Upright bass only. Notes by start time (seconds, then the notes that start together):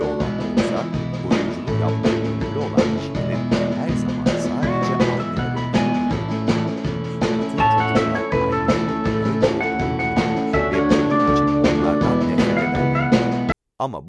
Already playing: D2
0.20 E2
0.94 B1
1.68 A1
2.41 G#1
2.78 F#1
3.15 E1
3.89 B1
4.63 E1
5.37 B1
6.11 A1
6.84 E1
7.58 A1
8.32 E1
9.05 A1
9.79 E1
10.53 D2
11.27 C#2
11.64 D2
12.01 E2
12.38 D2
12.75 C#2
13.12 B1
13.48 A1